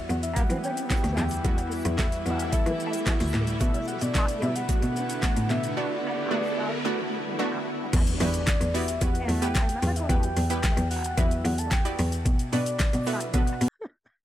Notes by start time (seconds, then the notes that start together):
Already playing: E3 G3 B3 E4 F#4 E5
0.09 E2 F#5, shaker
0.23 E5, closed hi-hat, shaker
0.36 G3 B3 E4 G4 F#5, kick, closed hi-hat, shaker
0.50 E3, closed hi-hat, shaker
0.63 G5, shaker
0.77 closed hi-hat, shaker
0.90 G3 B3 E4 F#4, kick, snare, clap, closed hi-hat, shaker
1.04 D2, closed hi-hat, shaker
1.17 E2 G5, clap, shaker
1.31 closed hi-hat, shaker
1.44 E2 G3 A3 B3 E4 F#4 F#5, kick, closed hi-hat, shaker
1.58 closed hi-hat, shaker
1.71 shaker
1.85 E2 E5, closed hi-hat, shaker
1.98 G3 B3 E4 F#4, kick, snare, clap, closed hi-hat, shaker
2.12 closed hi-hat, shaker
2.25 E2 F#5, shaker
2.39 closed hi-hat, shaker
2.52 G3 B3 E4 A4 E5, kick, closed hi-hat, shaker
2.66 E3, closed hi-hat, shaker
2.80 shaker
2.93 closed hi-hat, shaker
3.06 G3 B3 E4 F#4, kick, snare, clap, closed hi-hat, shaker
3.20 D2, closed hi-hat, shaker
3.34 A2, clap, shaker
3.47 closed hi-hat, shaker
3.60 B2 D3 A3 B3 D4 F#4 E5, kick, closed hi-hat, riser, shaker
3.74 closed hi-hat, shaker
3.88 F#5, shaker
4.01 B2 D5, closed hi-hat, shaker
4.15 A3 B3 D4 A4, kick, snare, clap, closed hi-hat, shaker
4.28 closed hi-hat, shaker
4.42 B2 E5, shaker
4.55 F#5, closed hi-hat, shaker
4.69 A3 B3 D4 F#4, kick, closed hi-hat, shaker
4.82 B2, closed hi-hat, shaker
4.96 shaker
5.10 closed hi-hat, shaker
5.23 A3 B3 D4 F#4, kick, snare, clap, closed hi-hat, shaker
5.36 A2, closed hi-hat, shaker
5.50 B2 E5, clap, shaker
5.64 closed hi-hat, shaker
5.77 A3 B3 D4 E4 F#4 D5
6.31 A3 B3 D4 F#4
6.85 A3 B3 D4 F#4
7.39 A3 B3 D4 F#4
7.93 E2, kick, closed hi-hat, crash, impact, shaker
8.07 closed hi-hat, shaker
8.20 E2 B3 E4 F#4 G4 B4 D5, open hi-hat, shaker
8.34 closed hi-hat, shaker
8.47 kick, snare, clap, closed hi-hat, shaker
8.61 E2, closed hi-hat, shaker
8.74 B3 E4 F#4 G4 D5 E5, open hi-hat, shaker
8.88 closed hi-hat, shaker
9.01 E2 B3 E4 F#4 G4 B4 F#5, kick, closed hi-hat, shaker
9.15 closed hi-hat, shaker
9.28 E2, open hi-hat, shaker
9.42 B3 E4 G4 B4 G5, closed hi-hat, shaker
9.55 kick, snare, clap, closed hi-hat, shaker
9.69 closed hi-hat, shaker
9.82 E2, open hi-hat, shaker
9.96 E5, closed hi-hat, shaker
10.09 E2 B3 E4 F#4 G4 B4 G5, kick, closed hi-hat, shaker
10.23 closed hi-hat, shaker
10.37 E2, open hi-hat, shaker
10.50 B3 E4 G4 B4 G5, closed hi-hat, shaker
10.64 kick, snare, clap, closed hi-hat, shaker
10.77 E2, closed hi-hat, shaker
10.90 F#5, open hi-hat, shaker
11.04 closed hi-hat, shaker
11.17 E2 B3 E4 F#4 G4 B4 E5, kick, closed hi-hat, shaker
11.31 closed hi-hat, shaker
11.45 E2 F#5, open hi-hat, shaker
11.58 A5, closed hi-hat, shaker
11.71 G5, kick, snare, clap, closed hi-hat, shaker
11.85 B3 E4 F#4 G4 D5, closed hi-hat, shaker
11.99 E2, open hi-hat, shaker
12.12 closed hi-hat, shaker
12.26 B2, kick, closed hi-hat, shaker
12.39 closed hi-hat, shaker
12.52 B2 B3 D4 F#4 A4 B4 D5, open hi-hat, shaker
12.66 closed hi-hat, shaker
12.80 kick, snare, clap, closed hi-hat, shaker
12.93 B2, closed hi-hat, shaker
13.06 B3 D4 F#4 A4 B4 E5, open hi-hat, shaker
13.21 closed hi-hat, shaker
13.34 B2 B3 D4 F#4 A4 B4 F#5, kick, closed hi-hat, shaker
13.47 closed hi-hat, shaker
13.61 B2, open hi-hat, shaker